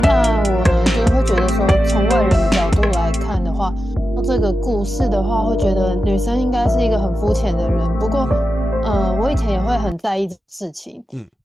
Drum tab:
HH |x-x-x-x-x-x-x-x-|x-x-x-o-x-x-x-x-|----------------|----------------|
SD |------r-o----r--|--------o--r----|----------------|----------------|
BD |o-----o---o-----|o-----o---o-----|----------------|----------------|

HH |----------------|----------------|
SD |----------------|----------------|
BD |----------------|----------------|